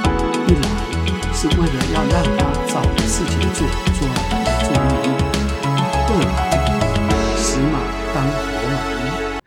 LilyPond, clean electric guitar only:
\new Staff \with { instrumentName = "Clean electric guitar" } { \clef bass \time 4/4 \key fis \minor \tempo 4 = 102 cis'16 r16 b16 r16 gis16 r8 fis16 r8 fis16 r8 gis16 r16 gis16 | cis'16 r16 b16 r16 a16 r8 fis16 r8 fis16 r8 a16 r16 a16 | cis'16 r16 b16 r16 gis16 r8 fis16 r8 fis16 r8 gis16 r16 gis16 | a8 r2. r8 | }